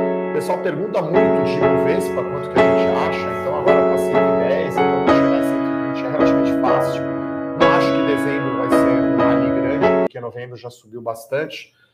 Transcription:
\new Staff \with { instrumentName = "Grand piano" } { \time 4/4 \key cis \minor \tempo 4 = 95 <fis cis' gis' a' e''>4~ <fis cis' gis' a' e''>16 r8 <fis cis' gis' a' e''>8. <fis cis' gis' a' e''>4. | <fis cis' gis' a' e''>4.~ <fis cis' gis' a' e''>16 <fis cis' gis' a' e''>8. <fis cis' gis' a' e''>4 <fis cis' gis' a' fis''>8 | <cis cis' e' b' dis''>4.~ <cis cis' e' b' dis''>16 <cis cis' e' b' dis''>8. <cis cis' e' b' dis''>4. | <cis cis' e' b' cis''>4.~ <cis cis' e' b' cis''>16 <cis cis' e' b' dis''>8. <cis cis' e' b' dis''>4 <fis cis' gis' a' e''>8 | }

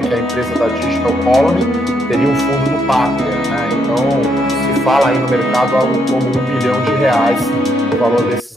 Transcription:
<<
  \new Staff \with { instrumentName = "Cello" } { \time 4/4 \key cis \dorian \tempo 4 = 114 dis'2 cis'4 b4 | e'2 dis'4 cis'4 | e'2 dis'4 cis'4 | dis'2 cis'4 b4 | }
  \new Staff \with { instrumentName = "Felt piano" } { \time 4/4 \key cis \dorian b4 e'8 cis'8 b4 ais8 b8 | cis'4 e'8 cis'8 b4 ais8 b8 | cis'4 e'8 cis'8 b4 ais8 b8 | b4 dis'8 cis'8 b4 ais8 b8 | }
  \new Staff \with { instrumentName = "String section" } { \clef bass \time 4/4 \key cis \dorian << { <e, e b>1 | <cis, cis e>1~ | <cis, cis e>1 | <gis, dis'>1 | } \\ { gis1~ | gis1~ | gis1 | b1 | } >> }
  \new DrumStaff \with { instrumentName = "Drums" } \drummode { \time 4/4 hh16 hh16 hh16 hh16 hh16 hh16 hh16 hh16 hh16 hh16 hh16 hh16 hh16 hh16 hh16 hh16 | hh16 hh16 hh16 hh16 hh16 hh16 hh16 hh16 hh16 hh16 hh16 hh16 hh16 hh16 hh16 hh16 | hh16 hh16 hh16 hh16 hh16 hh16 hh16 hh16 hh16 hh16 hh16 hh16 hh16 hh16 hh16 hh16 | <hh bd>16 hh16 hh16 hh16 <hh bd ss toml>16 hh16 hh16 hh16 <hh bd>16 <hh toml>16 hh16 hh16 <hh bd ss>16 hh16 <hh toml>16 hh16 | }
>>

